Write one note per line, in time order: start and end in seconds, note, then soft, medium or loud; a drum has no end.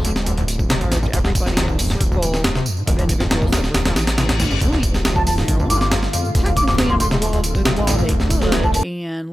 0.00 0.83 D1 medium
0.05 0.11 D2 loud
0.05 closed hi-hat medium
0.05 tambourine medium
0.16 snare medium
0.16 tambourine soft
0.26 0.33 D2 medium
0.26 closed hi-hat medium
0.26 tambourine soft
0.38 0.44 D2 loud
0.38 closed hi-hat soft
0.38 tambourine soft
0.48 closed hi-hat medium
0.48 tambourine medium
0.59 kick medium
0.59 tambourine soft
0.70 0.76 C3 medium
0.70 snare loud
0.70 closed hi-hat medium
0.70 tambourine soft
0.81 1.08 A1 medium
0.81 0.85 D2 loud
0.81 closed hi-hat soft
0.81 tambourine soft
0.92 0.98 D2 medium
0.92 snare medium
0.92 closed hi-hat medium
0.92 tambourine medium
1.03 1.06 F2 medium
1.03 tambourine soft
1.13 1.40 D1 medium
1.13 1.20 D2 loud
1.13 kick loud
1.13 closed hi-hat medium
1.13 tambourine soft
1.25 1.30 D2 loud
1.25 snare soft
1.25 tambourine soft
1.35 kick medium
1.35 closed hi-hat medium
1.35 tambourine medium
1.46 1.95 D1 medium
1.46 1.50 C2 medium
1.46 snare soft
1.46 tambourine soft
1.57 1.66 C2 loud
1.57 snare loud
1.57 closed hi-hat medium
1.57 tambourine soft
1.68 1.80 D2 medium
1.68 kick medium
1.68 tambourine soft
1.79 1.91 F2 medium
1.79 open hi-hat medium
1.79 tambourine medium
1.90 1.96 A2 medium
1.90 snare soft
1.90 tambourine soft
2.00 2.60 D1 medium
2.00 kick loud
2.00 closed hi-hat medium
2.00 tambourine soft
2.11 2.17 D2 loud
2.11 tambourine soft
2.22 2.26 D2 medium
2.22 closed hi-hat medium
2.22 tambourine medium
2.34 snare soft
2.34 tambourine soft
2.44 2.50 F2 medium
2.44 snare loud
2.44 closed hi-hat medium
2.44 tambourine soft
2.55 2.68 C3 medium
2.55 snare soft
2.55 tambourine soft
2.66 2.79 F2 medium
2.66 tambourine medium
2.77 2.83 A2 medium
2.77 tambourine soft
2.87 3.14 D1 medium
2.87 2.94 D2 medium
2.87 kick loud
2.87 closed hi-hat medium
2.87 tambourine soft
2.99 3.05 D2 loud
2.99 closed hi-hat soft
2.99 tambourine soft
3.09 kick medium
3.09 closed hi-hat medium
3.09 tambourine medium
3.20 3.69 D1 medium
3.20 3.26 F2 medium
3.20 snare soft
3.20 tambourine soft
3.31 3.37 F2 medium
3.31 snare loud
3.31 closed hi-hat medium
3.31 tambourine soft
3.42 3.51 F2 medium
3.42 kick medium
3.42 tambourine soft
3.52 3.59 D2 loud
3.52 snare loud
3.52 closed hi-hat medium
3.52 tambourine medium
3.64 snare soft
3.64 tambourine soft
3.74 3.95 D1 loud
3.74 3.81 D2 medium
3.74 snare loud
3.74 closed hi-hat medium
3.74 tambourine soft
3.74 reverse cymbal medium
3.85 3.91 D2 loud
3.85 snare loud
3.85 closed hi-hat medium
3.85 tambourine soft
3.96 4.45 A1 loud
3.96 snare loud
3.96 closed hi-hat medium
3.96 tambourine medium
4.07 snare loud
4.07 closed hi-hat medium
4.07 tambourine soft
4.17 4.24 C3 medium
4.17 snare loud
4.17 closed hi-hat medium
4.17 tambourine soft
4.29 4.32 D2 loud
4.29 snare loud
4.29 closed hi-hat medium
4.29 tambourine soft
4.39 4.46 D2 medium
4.39 snare medium
4.39 closed hi-hat medium
4.39 tambourine medium
4.51 4.58 G1 loud
4.51 4.54 F2 medium
4.51 tambourine soft
4.61 5.43 D1 medium
4.61 4.67 D2 loud
4.61 8.83 D3 medium
4.61 8.83 A3 medium
4.61 8.08 F4 medium
4.61 kick loud
4.61 closed hi-hat medium
4.61 tambourine soft
4.72 4.78 D2 loud
4.72 snare soft
4.72 tambourine soft
4.83 kick medium
4.83 closed hi-hat medium
4.83 tambourine medium
4.94 4.98 C2 medium
4.94 snare soft
4.94 tambourine soft
5.05 5.14 C2 loud
5.05 snare loud
5.05 closed hi-hat medium
5.05 tambourine soft
5.16 5.28 D2 medium
5.16 5.23 A5 medium
5.16 kick medium
5.16 tambourine soft
5.27 5.39 F2 medium
5.27 5.34 A5 medium
5.27 open hi-hat medium
5.27 tambourine medium
5.38 5.43 A2 medium
5.38 snare soft
5.38 tambourine soft
5.48 6.08 G1 loud
5.48 kick loud
5.48 closed hi-hat medium
5.48 tambourine soft
5.59 5.65 D2 loud
5.59 tambourine soft
5.70 5.74 D2 medium
5.70 5.77 D6 medium
5.70 closed hi-hat medium
5.70 tambourine medium
5.81 5.88 D6 medium
5.81 snare soft
5.81 tambourine soft
5.92 5.98 F2 medium
5.92 snare loud
5.92 closed hi-hat medium
5.92 tambourine soft
6.03 snare soft
6.03 tambourine soft
6.13 6.26 F2 medium
6.13 closed hi-hat medium
6.13 tambourine medium
6.25 6.30 A2 medium
6.25 tambourine soft
6.35 6.62 D1 loud
6.35 6.41 D2 medium
6.35 kick loud
6.35 closed hi-hat medium
6.35 tambourine soft
6.46 6.52 D2 loud
6.46 closed hi-hat soft
6.46 tambourine soft
6.57 6.64 D6 medium
6.57 kick medium
6.57 closed hi-hat medium
6.57 tambourine medium
6.68 7.78 D1 medium
6.68 6.74 F2 medium
6.68 6.75 D6 medium
6.68 snare soft
6.68 tambourine soft
6.78 6.85 F2 medium
6.78 snare loud
6.78 closed hi-hat medium
6.78 tambourine soft
6.90 6.99 F2 medium
6.90 6.97 C6 medium
6.90 kick medium
6.90 tambourine soft
7.00 7.06 D2 loud
7.00 7.08 C6 medium
7.00 closed hi-hat medium
7.00 tambourine medium
7.11 7.17 C3 medium
7.11 snare medium
7.11 tambourine soft
7.22 7.28 D2 medium
7.22 closed hi-hat medium
7.22 tambourine soft
7.33 7.39 D2 loud
7.33 closed hi-hat soft
7.33 tambourine soft
7.44 closed hi-hat medium
7.44 tambourine medium
7.55 kick medium
7.55 tambourine soft
7.65 7.72 C3 medium
7.65 snare loud
7.65 closed hi-hat medium
7.65 tambourine soft
7.76 8.03 A1 medium
7.76 7.80 D2 loud
7.76 closed hi-hat soft
7.76 tambourine soft
7.87 7.94 D2 medium
7.87 snare medium
7.87 closed hi-hat medium
7.87 tambourine medium
7.98 8.02 F2 medium
7.98 tambourine soft
8.09 8.36 D1 loud
8.09 8.15 D2 loud
8.09 8.83 D4 loud
8.09 kick loud
8.09 closed hi-hat medium
8.09 tambourine soft
8.20 8.26 D2 loud
8.20 snare soft
8.20 tambourine soft
8.30 kick medium
8.30 closed hi-hat medium
8.30 tambourine medium
8.42 8.83 D1 medium
8.42 8.46 C2 medium
8.42 snare soft
8.42 tambourine soft
8.52 8.62 C2 loud
8.52 snare loud
8.52 closed hi-hat medium
8.52 tambourine soft
8.64 8.76 D2 medium
8.64 8.71 A5 medium
8.64 kick medium
8.64 tambourine soft
8.74 8.83 F2 medium
8.74 8.82 A5 medium
8.74 open hi-hat medium
8.74 tambourine medium